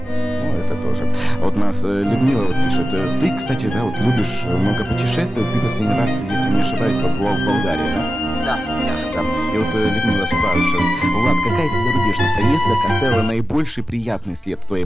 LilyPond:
<<
  \new Staff \with { instrumentName = "Violin" } { \time 4/4 \key c \minor \tempo 4 = 127 ees''4 d''2~ d''8 r8 | f'''8 ees'''8 g'''8 f'''8 ees'''8 f'''8 g'''8 aes'''8 | g'''8 f'''4 g'''8 f'''8 ees'''8 d'''4 | f'''8 ees'''8 g'''8 f'''8 ees'''8 f'''8 g'''8 aes'''8 |
g'''8 f'''4 g'''8 f'''8 ees'''8 c'''4 | \key g \mixolydian g'''4. c''''8 d''''8 b'''8 c''''4 | b'''4. a'''8 b'''4 g'''8 f'''8 | }
  \new Staff \with { instrumentName = "Violin" } { \time 4/4 \key c \minor ees'4 d'2~ d'8 r8 | f''8 ees''8 g''8 f''8 ees''8 f''8 g''8 aes''8 | g''8 f''4 g''8 f''8 ees''8 d''4 | f''8 ees''8 g''8 f''8 ees''8 f''8 g''8 aes''8 |
g''8 f''4 g''8 f''8 ees''8 c''4 | \key g \mixolydian g''4. c'''8 d'''8 b''8 c'''4 | b''4. a''8 b''4 g''8 f''8 | }
  \new Staff \with { instrumentName = "Viola" } { \clef bass \time 4/4 \key c \minor b4 b2~ b8 r8 | ees16 g16 ees16 g16 ees16 g16 ees16 g16 ees16 g16 ees16 g16 ees16 g16 ees16 g16 | f16 g16 f16 g16 f16 g16 f16 g16 f16 g16 f16 g16 f16 g16 f16 g16 | ees16 g16 ees16 g16 ees16 g16 ees16 g16 ees16 g16 ees16 g16 ees16 g16 ees16 g16 |
ees'16 c'16 ees'16 c'16 ees'16 c'16 ees'16 c'16 ees'16 c'16 ees'16 c'16 ees'16 c'16 ees'16 c'16 | \key g \mixolydian c'8 c'8 c'8 c'8 d'8 d'8 d'8 d'8 | f'8 f'8 f'8 f'8 f'8 f'8 f'8 f'8 | }
  \new Staff \with { instrumentName = "Cello" } { \clef bass \time 4/4 \key c \minor g,2.~ g,8 r8 | c4 c4 c4 c4 | b,4 b,4 b,4 b,4 | c4 c4 c4 c4 |
ees,4 ees,4 ees,4 ees,4 | \key g \mixolydian e,8 e,8 e,8 e,8 f,8 f,8 f,8 f,8 | g,8 g,8 g,8 g,8 g,8 g,8 g,8 g,8 | }
>>